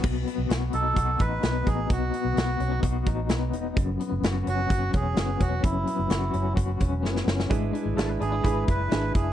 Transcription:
<<
  \new Staff \with { instrumentName = "Melodica" } { \time 4/4 \key fis \dorian \tempo 4 = 128 r4. a'4 b'4 gis'8 | fis'2 r2 | r4. fis'4 gis'4 fis'8 | e'2 r2 |
r4. gis'4 b'4 gis'8 | }
  \new Staff \with { instrumentName = "Clean electric guitar" } { \time 4/4 \key fis \dorian r1 | r1 | r1 | r1 |
<gis d' e' b'>8 <d' e' b'>8 <gis d' e' b'>8 <d' e' b'>8 <gis d' e' b'>8 <d' e' b'>8 <gis d' e' b'>8 <d' e' b'>8 | }
  \new Staff \with { instrumentName = "Upright piano" } { \time 4/4 \key fis \dorian r1 | r1 | r1 | r1 |
<d' e' gis'>8. r16 <d' e' gis'>8. r16 <d' e' gis'>8. r16 <d' e' gis'>8. r16 | }
  \new Staff \with { instrumentName = "Clean electric guitar" } { \time 4/4 \key fis \dorian b,8 b8 fis'8 dis'8 fis'8 dis'8 b8 dis'8 | b,8 b8 fis'8 cis'16 dis'16 fis'8 dis'8 b8 dis'8 | fis,8 b8 fis'8 cis'8 fis'8 cis'8 b8 cis'8 | fis,8 b8 fis'8 cis'8 fis'8 cis'8 b8 cis'8 |
gis8 d'8 a'16 b'16 d'16 e'16 b'8 e'8 d'8 e'8 | }
  \new Staff \with { instrumentName = "Fingered electric bass" } { \clef bass \time 4/4 \key fis \dorian b,,8 r16 b,,16 b,,8 b,,8 b,,8 a,,8 b,,8 a,,8 | b,,8 r16 b,,16 b,,8 b,,8 b,,8 a,,8 b,,8 e,,8 | fis,,8 r16 fis,,16 fis,,8 fis,,8 fis,,8 e,,8 fis,,8 e,,8 | fis,,8 r16 fis,,16 fis,,8 fis,,8 fis,,8 e,,8 fis,,8 fis,,8 |
gis,,8 r16 gis,,16 gis,,8 gis,,8 gis,,8 fis,,8 gis,,8 fis,,8 | }
  \new DrumStaff \with { instrumentName = "Drums" } \drummode { \time 4/4 <cymc bd>8 hh8 <hh sn>8 hh8 <hh bd>8 <hh bd>8 <hh sn>8 <hh bd>8 | <hh bd>8 hh8 <hh sn>8 hh8 <hh bd>8 <hh bd>8 <hh sn>8 hh8 | <hh bd>8 hh8 <hh sn>8 hh8 <hh bd>8 <hh bd>8 <hh sn>8 <hh bd>8 | <hh bd>8 hh8 <hh sn>8 hh8 <hh bd>8 <hh bd>8 sn16 sn16 sn16 sn16 |
<hh bd>8 hh8 <hh sn>8 hh8 <hh bd>8 <hh bd>8 <hh sn>8 <hh bd>8 | }
>>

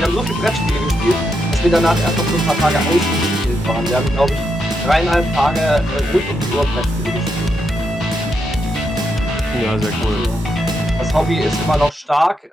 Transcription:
<<
  \new Staff \with { instrumentName = "Lead electric guitar" } { \time 4/4 \key e \dorian \tempo 4 = 141 r8 c'''8 a''8 c'''8 g''8 e''8 g''8 c''8 | a'8 c''8 g'8 e'8 g'8 d'8 e'4 | r8 e''16 cis''8. cis''8 e''8. e''8. fis''8 | e''8 e''4 cis''4 r4. |
r8 e''16 cis''8. cis''8 e''8. e''8. fis''8 | fis''8 e''4 e''4 r4. | r8 fis''16 e''8. e''8 fis''8. fis''8. r8 | }
  \new Staff \with { instrumentName = "Distorted electric guitar" } { \clef bass \time 4/4 \key e \dorian <a, e>16 <a, e>8 <a, e>16 <c g>16 <a, e>16 <e b>16 <a, e>16 <a, e>16 <a, e>16 <e b>16 <a, e>16 <a, e>16 <a, e>16 <a e'>16 <a, e>16 | <a, e>16 <a, e>8 <a, e>8 <a, e>8 r16 <d a d'>8 <e b e'>4 <g d' g'>8 | <a, e>8 <a, e>16 <a, e>16 <a, e>16 <a, e>8 <a, e>16 <a, e>16 <a, e>8 <a, e a>8 <a, e>16 <c g c'>8 | <a, e>16 <a, e>16 <d a>16 <a, e>16 <a, e>8 <a, e>16 <c g>16 <d a d'>8 <g d'>16 <a, e>16 <a, e>16 <e b>16 <a, e a>8 |
<a, e>8 <a, e>16 <a, e>16 <a, e>16 <a, e>8 <a, e>16 <a, e>16 <a, e>8 <a, e a>8 <a, e>16 <c g c'>8 | <a, e>16 <a, e>16 <d a>16 <a, e>16 <a, e>8 <a, e>16 <c g>16 <d a d'>8 <g d'>16 <a, e>16 <a, e>16 <e b>16 <a, e a>8 | <a, e>8 <a, e>16 <a, e>16 <a, e>16 <a, e>8 <a, e>16 <a, e>16 <a, e>8 <a, e a>8 <a, e>16 <c g c'>8 | }
  \new Staff \with { instrumentName = "Overdriven electric guitar" } { \clef bass \time 4/4 \key e \dorian <a, e>16 <a, e>8 <a, e>16 <c g>16 <a, e>16 <e b>16 <a, e>16 <a, e>16 <a, e>16 <e b>16 <a, e>16 <a, e>16 <a, e>16 <a e'>16 <a, e>16 | <a, e>16 <a, e>8 <a, e>8 <a, e>8 r16 <d a d'>8 <e b e'>4 <g d' g'>8 | <a, e>8 <a, e>16 <a, e>16 <a, e>16 <a, e>8 <a, e>16 <a, e>16 <a, e>8 <a, e a>8 <a, e>16 <c g c'>8 | <a, e>16 <a, e>16 <d a>16 <a, e>16 <a, e>8 <a, e>16 <c g>16 <d a d'>8 <g d'>16 <a, e>16 <a, e>16 <e b>16 <a, e a>8 |
<a, e>8 <a, e>16 <a, e>16 <a, e>16 <a, e>8 <a, e>16 <a, e>16 <a, e>8 <a, e a>8 <a, e>16 <c g c'>8 | <a, e>16 <a, e>16 <d a>16 <a, e>16 <a, e>8 <a, e>16 <c g>16 <d a d'>8 <g d'>16 <a, e>16 <a, e>16 <e b>16 <a, e a>8 | <a, e>8 <a, e>16 <a, e>16 <a, e>16 <a, e>8 <a, e>16 <a, e>16 <a, e>8 <a, e a>8 <a, e>16 <c g c'>8 | }
  \new Staff \with { instrumentName = "Picked electric bass" } { \clef bass \time 4/4 \key e \dorian a,,16 a,,8 a,,16 c,16 a,,16 e,16 a,,16 a,,16 a,,16 e,16 a,,16 a,,16 a,,16 a,16 a,,16 | a,,16 a,,8 a,,8 a,,8 r16 d,8 e,4 g,8 | a,,8 a,,16 a,,16 a,,16 a,,8 a,,16 a,,16 a,,8 a,,8 a,,16 c,8 | a,,16 a,,16 d,16 a,,16 a,,8 a,,16 c,16 d,8 g,16 a,,16 a,,16 e,16 a,,8 |
a,,8 a,,16 a,,16 a,,16 a,,8 a,,16 a,,16 a,,8 a,,8 a,,16 c,8 | a,,16 a,,16 d,16 a,,16 a,,8 a,,16 c,16 d,8 g,16 a,,16 a,,16 e,16 a,,8 | a,,8 a,,16 a,,16 a,,16 a,,8 a,,16 a,,16 a,,8 a,,8 a,,16 c,8 | }
  \new DrumStaff \with { instrumentName = "Drums" } \drummode { \time 4/4 <bd cymr>8 cymr8 <cymr sn>8 <bd cymr>8 <bd cymr>8 cymr8 <cymr sn>8 <bd cymr>8 | sn16 sn16 sn16 sn16 sn16 sn16 sn16 sn16 sn16 sn16 sn16 sn16 sn16 sn16 sn16 sn16 | <hho bd>4 <hho sn>8 bd8 <hho bd>4 <hho sn>8 bd8 | <hho bd>4 <hho sn>8 bd8 <hho bd>4 <hho sn>8 bd8 |
<hho bd>4 <hho sn>8 bd8 <hho bd>4 <hho sn>8 bd8 | <hho bd>4 <hho sn>8 bd8 <hho bd>4 <hho sn>8 bd8 | <hho bd>4 <hho sn>8 bd8 <hho bd>4 <hho sn>8 bd8 | }
>>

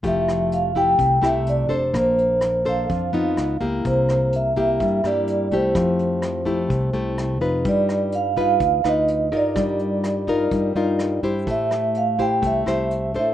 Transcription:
<<
  \new Staff \with { instrumentName = "Vibraphone" } { \time 4/4 \key f \major \tempo 4 = 126 e''4 f''8 g''4 e''8 d''8 c''8 | c''4. f''2 r8 | c''4 e''8 e''4 d''4 c''8~ | c''2.~ c''8 r8 |
d''4 f''8 f''4 ees''4 d''8~ | d''2.~ d''8 r8 | e''4 f''8 g''8 e''4. e''8 | }
  \new Staff \with { instrumentName = "Nylon-string guitar" } { \time 4/4 \key f \major << { <a e' g'>4. <a e' g'>4 <a e' g'>4 <d' a' c''>8~ | <d' a' c''>4. <d' a' c''>4 <b ees' f'>4 <bes e' g'>8~ | <bes e' g'>4. <bes e' g'>4 <bes e' g'>4 <a e' g'>8~ | <a e' g'>4. <a e' g'>4 <a e' g'>4 <ees' f' b'>8~ |
<ees' f' b'>4. <ees' f' b'>4 <ees' f' b'>4 <ees' f' bes'>8~ | <ees' f' bes'>4. <ees' f' bes'>4 <ees' f' bes'>4 <e' g' c''>8~ | <e' g' c''>4. <e' g' c''>4 <e' g' c''>4 <d' a' c''>8 | } \\ { f2 c2 | bes2 f4 r4 | c2 g2 | f2 c2 |
g2 r2 | g2 g2 | a2 a2 | } >> }
  \new Staff \with { instrumentName = "Fingered electric bass" } { \clef bass \time 4/4 \key f \major f,,2 c,8 c,4 f,,8 | bes,,2 f,8 f,8 des,8 des,8 | c,2 g,8 g,4 c,8 | f,2 c,8 c,4 f,8 |
g,2 d,8 d,4 g,8 | g,2 g,8 g,4 g,8 | a,2 c,8 c,4 a,8 | }
  \new DrumStaff \with { instrumentName = "Drums" } \drummode { \time 4/4 <hh bd>8 <hh ss>8 hh8 <hh bd>8 <hh bd>8 <hh ss>8 hh8 <hh bd>8 | <hh bd ss>8 hh8 <hh ss>8 <hh bd>8 <hh bd>8 hh8 <hh ss>8 <hh bd>8 | <hh bd>8 <hh ss>8 hh8 <hh bd>8 <hh bd>8 <hh ss>8 hh8 <hh bd>8 | <hh bd ss>8 hh8 <hh ss>8 <hh bd>8 <hh bd>8 hh8 <hh ss>8 <hh bd>8 |
<hh bd>8 <hh ss>8 hh8 <hh bd>8 <hh bd>8 <hh ss>8 hh8 <hh bd>8 | <hh bd ss>8 hh8 <hh ss>8 <hh bd>8 <hh bd>8 hh8 <hh ss>8 <hh bd>8 | <hh bd>8 <hh ss>8 hh8 <hh bd>8 <hh bd>8 <hh ss>8 hh8 <hh bd>8 | }
>>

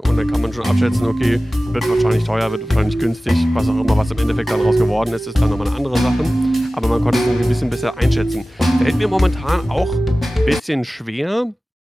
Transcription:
<<
  \new Staff \with { instrumentName = "Vibraphone" } { \time 9/8 \key a \dorian \tempo 4. = 68 d'4 b8 c'4 d'8 fis'4 g'8 | e'4 b8 c'4 d'8 fis'4 g'8 | d'4 b8 c'4 d'8 fis'4 g'8 | e'4 c'8 d'4 e'8 g'4 a'8 | }
  \new Staff \with { instrumentName = "Double bass" } { \clef bass \time 9/8 \key a \dorian a,,8 r8 g,8 a,,16 r16 a,,8. a,,16 r16 a,,16 a,,8 r8 | a,,8 r8 e,8 a,,16 r16 a,,8. a,,16 r16 a,,16 a,,8 r8 | a,,8 r8 b,,8 a,,8 r8. a,,16 r16 a,,16 a,,8 r8 | a,,8 r8 e,8 a,,8 r8. a,,16 r16 a,,16 a,,8 r8 | }
  \new DrumStaff \with { instrumentName = "Drums" } \drummode { \time 9/8 <hh bd>8 <hh bd>8 <hh ss>8 hh8 hh8 <hh bd>8 <hh ss>8 hh8 hh8 | <hh bd>8 hh8 <hh ss>8 hh8 <hh bd>8 <hh bd>8 <hh ss>8 hh8 hh8 | <hh bd>8 <hh bd>8 <hh sn>8 hh8 hh8 <hh bd>8 <hh sn>8 hh8 hh8 | <hh bd>8 hh8 <hh sn>8 hh8 <hh bd>8 <hh bd>8 bd16 bd16 bd16 sn16 bd16 sn16 | }
>>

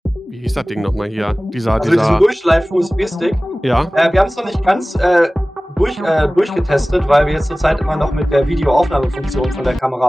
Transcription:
<<
  \new Staff \with { instrumentName = "Ambient pad" } { \time 4/4 \key g \phrygian \tempo 4 = 147 r1 | r1 | r1 | r1 |
d'1~ | d'1 | }
  \new Staff \with { instrumentName = "Acid bass" } { \clef bass \time 4/4 \key g \phrygian g16 g'16 g16 r16 g'16 g16 g'16 f16 g16 g'16 r16 aes16 g'16 g16 g'16 r16 | g16 g'16 r8 g'16 r16 g'16 r16 g16 g'16 g16 g16 g'16 g16 f16 bes16 | g16 g'16 g16 r16 g'16 g16 g'16 f16 g16 g'16 r16 aes16 g'16 g16 g'16 r16 | g16 g'16 r8 g'16 r16 g'16 r16 g16 g'16 aes16 g16 g16 f16 g16 g16 |
g16 g'16 g16 r16 g'16 g16 g'16 f16 g16 g'16 r16 aes16 g'16 g16 g'16 r16 | g16 g'16 r8 g'16 r16 g'16 r16 g16 g'16 g16 g16 g'16 g16 f16 bes16 | }
  \new Staff \with { instrumentName = "Analog synth bass" } { \clef bass \time 4/4 \key g \phrygian r1 | r1 | r1 | r1 |
r8 g,,16 g,,16 r8 g,,16 g,,16 r8 g,,16 g,,16 r8 g,,16 g,,16 | r8 g,,16 g,,16 r8 bes,,16 bes,,16 r8 g,,16 g,,16 r8 g,,16 g,,16 | }
  \new DrumStaff \with { instrumentName = "Drums" } \drummode { \time 4/4 bd4 bd4 bd4 bd4 | bd4 bd4 bd4 bd4 | bd4 bd4 bd4 bd4 | bd4 bd4 bd4 bd4 |
<hh bd>16 hh16 hho16 hh16 <hh bd>16 hh16 hho16 hh16 <hh bd>16 hh16 hho16 hh16 <hh bd>16 hh16 hho16 hh16 | <hh bd>16 hh16 hho16 hh16 <hh bd>16 hh16 hho16 hh16 <hh bd>16 hh16 hho16 hh16 <hh bd>16 hh16 hho16 hh16 | }
>>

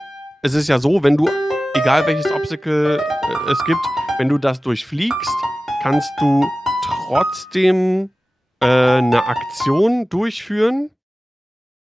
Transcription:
\new Staff \with { instrumentName = "Grand piano" } { \time 4/4 \key bes \mixolydian \tempo 4 = 122 g''8 r2 g'8 c''8 ees''8 | d''8 g'8 r8. d''16 ees''16 g''16 bes''16 d'''16 ees'''16 d'''16 c'''16 b''16 | bes''16 g''16 r4. \tuplet 3/2 { r8 d'''8 c'''8 } bes''8 aes''8 | g''8 aes''8 bes''8 b''8 bes''8 ees'''8 r4 |
r4. bes''8 <g'' aes''>8 a''8 bes''8 c'''8 | }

